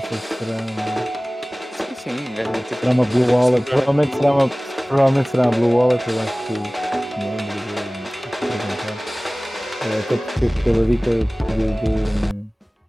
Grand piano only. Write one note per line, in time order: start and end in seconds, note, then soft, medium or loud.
0.96 1.02 E4 medium
0.96 1.02 F#4 medium
0.96 1.02 A4 medium
2.45 2.51 E4 medium
2.45 2.51 F#4 medium
2.45 2.51 A4 medium
4.13 4.18 E4 medium
4.13 4.19 F#4 medium
4.13 4.18 A4 medium
5.43 5.49 B3 medium
5.43 5.49 F#4 medium
5.43 5.49 G#4 medium
6.93 6.98 B3 medium
6.93 6.98 F#4 medium
6.93 6.98 G#4 medium
8.42 8.47 B3 medium
8.42 8.47 F#4 medium
8.42 8.47 G#4 loud
10.09 10.15 B3 medium
10.09 10.15 F#4 medium
10.09 10.15 G#4 medium
11.40 11.45 E4 medium
11.40 11.45 F#4 medium
11.40 11.45 A4 medium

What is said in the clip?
sei se será, Sim, sim, gajo vai ter será uma Blue Wallet. Provavelmente aqui- será, uma, provavelmente será a Blue Wallet, eu acho que me lembro de, de perguntar. Eh, Até porque pela dica de, de-